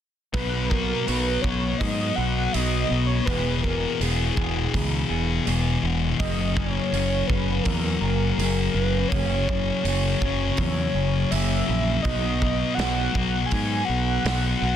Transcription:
0.33 B1 B2 F#3 B3 D#4 F#4 B4, kick, open hi-hat
0.70 F#3 B3 D#4 F#4 A#4, kick
1.06 B1 B2 F#3 B3 D#4 F#4 B4, open hi-hat
1.42 B1 B3 D#4 F#4 C#5, kick
1.46 F#3 B3
1.78 G#2 D#5, kick, open hi-hat
2.16 B1 D#4 F#4 F#5
2.20 B3
2.52 B1 B2 F#3 B3 D#5, open hi-hat
2.57 B3 D#4 F#4
2.89 B1 F#3 B3
3.07 C#5
3.25 E1 E2 B2 E3 B4, kick, open hi-hat
3.29 F#3 G#3 B3 G#4
3.62 B2 E3 B3 G#4 A#4, kick
3.67 F#3 G#3
3.99 E1 E2 B2 E3 F#3 G#3 B3 G#4, open hi-hat
4.36 E1 B2 E3 F#3 G#3 B3 G#4, kick
4.74 C#2, kick, open hi-hat
5.10 E1 F#3 G#3 B3 G#4
5.46 E1 E2 B2 E3 F#3 G#3 B3 G#4, open hi-hat
5.82 E1 B2 E3
6.19 F#1 F#2 C#3 F#3 A#3 C#4 G#4 D#5, kick, open hi-hat
6.55 C#3 F#3 A#3 C#4 G#4 C#5, kick
6.93 F#1 F#2 C#3 F#3 A#3 C#4 G#4, open hi-hat
7.27 F#1 F#3 C#4 G#4 B4, kick
7.32 C#3 A#3
7.63 E2 A#4, kick, open hi-hat
8.00 F#1 C#4 G#4 A#4
8.05 A#3
8.38 F#1 F#2 C#3 F#3, open hi-hat
8.43 A#3 C#4 G#4
8.73 F#1 F#3 B4
8.78 C#3
9.08 F#2 C#5, kick, open hi-hat
9.12 F#1 C#3 F#3 A#3 C#4 G#4
9.47 C#3 F#3 G#4, kick
9.52 A#3 C#4
9.84 F#1 F#2 C#3 F#3 A#3 C#4 G#4, open hi-hat
10.20 F#1 C#3 F#3 C#4 G#4, kick
10.25 A#3
10.57 E2, kick, open hi-hat
10.95 F#1 A#3 C#4 G#4
11.31 F#1 F#2 C#3 F#3 A#3 C#4 G#4 E5, open hi-hat
11.66 A#1 C#3 F#3
12.02 B1 B2 F#3 B3 D#4 F#4 D#5, kick, open hi-hat
12.06 B3
12.41 F#3 B3 D#4 F#4, kick
12.75 B1 B2 F#5
12.79 F#3 B3 D#4 F#4, snare, open hi-hat
13.13 B1 F#3 B3 D#4 F#4, kick
13.46 G#5
13.51 G#2, kick, open hi-hat
13.85 D#4 F#4 F#5
13.89 B1 B3
14.24 B1 B2 F#3 B3 D#4 F#4, snare, open hi-hat
14.57 B3 F#5
14.62 B1 F#3

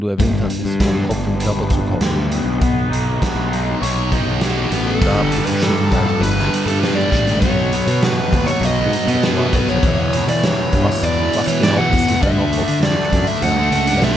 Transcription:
0.19 G1 G3, kick, closed hi-hat
0.49 D4, closed hi-hat
0.65 G2
0.80 B3, kick, snare, closed hi-hat
1.10 G1 D4, closed hi-hat
1.40 B4, closed hi-hat
1.55 G1
1.70 D4, kick, closed hi-hat
2.00 D2 G4, snare, closed hi-hat
2.32 B3, closed hi-hat
2.44 B1
2.61 B1 B3, kick, closed hi-hat
2.89 B1 D#4, closed hi-hat
3.21 B3, kick, snare, closed hi-hat
3.35 B1
3.52 D#4, closed hi-hat
3.82 B1 C#5, closed hi-hat
4.12 D#4, kick, closed hi-hat
4.26 B1
4.41 F#4 G4, snare, closed hi-hat
4.71 A1 B3, snare, closed hi-hat
4.86 A4
5.01 G1 G2 D3 G3, kick, crash
5.32 G2 D3 G3, closed hi-hat
5.46 G2 G3 B4, closed hi-hat
5.50 D3
5.62 G2 D3 G3 A4, snare, closed hi-hat
5.91 B1 G2 D3 G3, kick, closed hi-hat
6.06 D3 G3 A4
6.20 G1 B4, closed hi-hat
6.38 D3 G3, snare
6.54 closed hi-hat
6.66 G2 G3 A4, closed hi-hat
6.71 D3
6.81 G2 B4, snare, closed hi-hat
6.85 D3 G3
6.95 G3 D5
7.01 D3
7.12 A1 G2 D3 G3, kick, closed hi-hat
7.27 D3 G3, closed hi-hat
7.40 B1 B2 F#3 C#5, kick, closed hi-hat
7.45 B3
7.73 B2 F#3 B3, closed hi-hat
7.87 B2 F#3 B3, closed hi-hat
8.02 B2 F#3 B3 B4, snare, closed hi-hat
8.33 D#2 B2 F#3, kick, closed hi-hat
8.37 B3
8.47 B3 C#5, closed hi-hat
8.51 F#3
8.61 B1 D#5, closed hi-hat
8.79 F#3 B3
8.93 closed hi-hat
9.07 B2 F#3 B3, closed hi-hat
9.22 B2 F#3 B3 B4, snare, closed hi-hat
9.38 F#3 B3
9.53 B1 B2 F#3 B3, kick, closed hi-hat
9.69 F#3 B3 C#5
9.83 E2 B2, kick, closed hi-hat
9.87 E3
10.13 E2 B2, closed hi-hat
10.17 E3
10.27 E3 D5, closed hi-hat
10.32 B2 E3
10.43 E2 B2 C#5, snare, closed hi-hat
10.48 E3
10.73 E2 G2 B2, kick, closed hi-hat
10.77 E3
10.89 B2 E3 C#5
11.03 E2 D5, closed hi-hat
11.19 B2 E3
11.33 closed hi-hat
11.47 E3 C#5, closed hi-hat
11.51 B2
11.63 E2 B2 E3 D5, snare, closed hi-hat
11.78 B2 E3 F#5
11.92 E2 B2 E3, kick, closed hi-hat
12.06 B2 E3, closed hi-hat
12.21 D2 D3 A3 D4 E5, kick, closed hi-hat
12.51 D3 A3 D4, closed hi-hat
12.67 D3 A3 D4, closed hi-hat
12.83 D3 A3 D4 D5, snare, closed hi-hat
13.12 F#2 D3 A3, kick, closed hi-hat
13.16 D4
13.27 D4 E5, closed hi-hat
13.32 A3
13.42 D2 F#5, closed hi-hat
13.57 A3 D4
13.71 C#2, closed hi-hat
13.86 A3 D4, closed hi-hat
14.02 B1 D3 A3 D4 E5, snare, closed hi-hat

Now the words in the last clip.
du erwähnt hast, ist vom Kopf in den Körper zu kommen. Und da habt ihr verschiedene, also verschiedene, sag ich mal, Methoden, Rituale etc. Was was genau passiert da noch auf den Retreats, ja? Und vielleicht